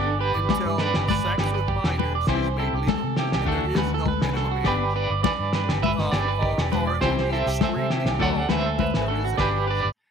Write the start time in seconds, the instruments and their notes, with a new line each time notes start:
Already playing: fingered electric bass G1, clean electric guitar D4 A4 D5
0.19 clean electric guitar D4 G4 B4
0.23 clean electric guitar G4
0.35 fingered electric bass G1, clean electric guitar D5
0.49 clean electric guitar D5, kick, snare, high conga, low agogo
0.65 fingered electric bass G2
0.78 clean electric guitar D4 G4 B4 D5, snare
0.82 clean electric guitar B4
0.94 fingered electric bass G1, clean electric guitar G4, snare, low agogo
1.08 clean electric guitar B4 D5, kick, muted conga, high conga
1.25 fingered electric bass G1
1.38 fingered electric bass G1, clean electric guitar D4 G4, snare, muted conga, low agogo
1.54 clean electric guitar B4
1.68 clean electric guitar G4, kick
1.84 fingered electric bass E1, snare, low agogo
1.98 clean electric guitar D4 G4 B4, high conga
2.15 clean electric guitar D5
2.27 fingered electric bass C2, clean electric guitar E3 C4 E4 G4 C5, kick, snare, muted conga, low agogo
2.58 clean electric guitar C4 E4 G4 A4
2.73 fingered electric bass C2, clean electric guitar G4
2.87 clean electric guitar A4, kick, snare, high conga, low agogo
3.04 fingered electric bass C3
3.17 clean electric guitar C4 E4 G4, snare, muted conga
3.32 fingered electric bass C2, clean electric guitar G4, snare, low agogo
3.46 fingered electric bass D2, clean electric guitar A3 D4 F#4 A4, kick, muted conga
3.63 fingered electric bass D2
3.75 fingered electric bass D2, clean electric guitar D4 F#4 B4, snare, muted conga, high conga, low agogo
3.94 clean electric guitar A4
4.06 clean electric guitar B4, kick, high conga
4.21 fingered electric bass C2, snare, low agogo
4.33 clean electric guitar D4 F#4 A4, snare
4.51 clean electric guitar F#4
4.64 fingered electric bass G1, clean electric guitar B3 D4 G4 B4 D5, kick, snare, muted conga, low agogo
4.69 clean electric guitar G4
4.93 clean electric guitar D4 G4 B4 D5
5.10 fingered electric bass G1, clean electric guitar D5
5.23 clean electric guitar B4 D5, kick, snare, high conga, low agogo
5.39 fingered electric bass G2
5.52 clean electric guitar D4 G4 B4, snare, muted conga
5.69 fingered electric bass G1, clean electric guitar G4, snare, low agogo
5.82 clean electric guitar B4 E5, kick, muted conga, high conga
5.98 fingered electric bass G1, snare
6.11 fingered electric bass G1, clean electric guitar D4 G4 B4 D5, snare, muted conga, low agogo
6.28 clean electric guitar B4
6.41 clean electric guitar G4, kick
6.58 fingered electric bass E1, snare, low agogo
6.71 clean electric guitar D4 G4 B4, snare, high conga
6.87 clean electric guitar D5
7.01 fingered electric bass C2, clean electric guitar E3 C4 E4 G4 C5, kick, snare, muted conga, low agogo
7.18 snare
7.29 clean electric guitar C4 E4 G4 A4 C5 E5
7.46 fingered electric bass C2, clean electric guitar G4
7.61 clean electric guitar A4 C5 E5, kick, snare, high conga, low agogo
7.76 fingered electric bass C3
7.90 clean electric guitar C4 E4 G4, snare, muted conga
8.05 fingered electric bass C2, clean electric guitar G4, snare, low agogo
8.19 fingered electric bass D2, clean electric guitar F#3 A3 D4 F#4 A4 D5 F#5, kick, muted conga
8.35 fingered electric bass D2
8.48 fingered electric bass D2, clean electric guitar A3 D4 F#4 B4 C5 E5, snare, muted conga, high conga, low agogo
8.66 clean electric guitar A4
8.79 clean electric guitar B4, kick, high conga
8.94 fingered electric bass G#1, snare, low agogo
9.08 clean electric guitar A3 D4 F#4 A4
9.25 clean electric guitar F#4
9.37 fingered electric bass G1, clean electric guitar D4 G4 B4 D5, muted clean electric guitar stroke, kick, snare, muted conga, low agogo
9.67 clean electric guitar D4 G4 B4 D5
9.83 fingered electric bass G1, clean electric guitar D5